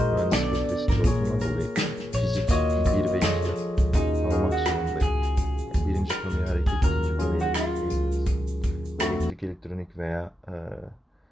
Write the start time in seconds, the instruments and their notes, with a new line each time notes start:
Already playing: fingered electric bass A#1, tine electric piano G#3 D#4 F#4 A#4, clean electric guitar D#5
0.00 tine electric piano C5
0.17 closed hi-hat, shaker
0.31 fingered electric bass B1, tine electric piano B2 B3 D4 A4 D5, clean electric guitar D5, finger snap, snare, closed hi-hat, shaker
0.53 snare, shaker
0.68 closed hi-hat
0.88 fingered electric bass G#1, clean electric guitar A#4, kick, snare, closed hi-hat, shaker
1.04 fingered electric bass A#1, tine electric piano A#2 A#3 F4 G#4 C#5, kick, closed hi-hat, shaker
1.25 shaker
1.40 clean electric guitar A#4, closed hi-hat, shaker
1.60 closed hi-hat, shaker
1.76 finger snap, snare, closed hi-hat, shaker
1.97 snare, shaker
2.13 fingered electric bass A#1, clean electric guitar C#5, closed hi-hat, shaker
2.34 snare, closed hi-hat, shaker
2.48 fingered electric bass D#2, tine electric piano D#3 A#3 F4 F#4, clean electric guitar D#5, kick, closed hi-hat, shaker
2.52 tine electric piano C#5
2.69 shaker
2.84 fingered electric bass F2, tine electric piano D#3 A#3 F4 F#4, kick, closed hi-hat, shaker
2.89 tine electric piano D#5
3.06 closed hi-hat, shaker
3.21 fingered electric bass F2, tine electric piano F3 F4 G#4 A4 C#5 D#5, finger snap, snare, closed hi-hat, shaker
3.42 snare, shaker
3.56 closed hi-hat, shaker
3.77 fingered electric bass C#2, kick, closed hi-hat, shaker
3.93 fingered electric bass D#2, tine electric piano D#3 C#4 F4 F#4 G#4, clean electric guitar D#4, kick, closed hi-hat, shaker
4.15 shaker
4.30 tine electric piano D#3 C#4 F#4 G#4 F5, closed hi-hat
4.51 clean electric guitar F#4, closed hi-hat, shaker
4.65 finger snap, cross-stick, closed hi-hat, shaker
4.87 cross-stick, shaker
5.00 fingered electric bass C#2, clean electric guitar G#4, kick, closed hi-hat, shaker
5.22 cross-stick, closed hi-hat, shaker
5.37 kick, closed hi-hat, shaker
5.58 shaker
5.74 fingered electric bass D#2, kick, closed hi-hat, shaker
5.95 shaker
6.09 clean electric guitar A#4, finger snap, cross-stick, closed hi-hat, shaker
6.30 fingered electric bass D#2, cross-stick, shaker
6.46 fingered electric bass C#2, closed hi-hat
6.66 clean electric guitar G#4, kick, cross-stick, shaker
6.82 fingered electric bass D#2, tine electric piano D#3 C#4 F4 F#4 A#4, clean electric guitar A#4, kick, closed hi-hat, shaker
7.03 shaker
7.17 tine electric piano D#3 F#3 C#4 F4 G#4, closed hi-hat
7.39 clean electric guitar F#4, closed hi-hat, shaker
7.54 clean electric guitar F4, finger snap, cross-stick, closed hi-hat, shaker
7.75 shaker
7.90 fingered electric bass C#2, closed hi-hat, shaker
8.12 closed hi-hat, shaker
8.26 kick, closed hi-hat, shaker
8.47 shaker
8.63 fingered electric bass D#2, kick, closed hi-hat, shaker
8.85 shaker
8.98 fingered electric bass D2, tine electric piano D3 A3 C4 E4 F#4, finger snap, cross-stick, closed hi-hat, shaker
9.19 fingered electric bass E2, cross-stick, shaker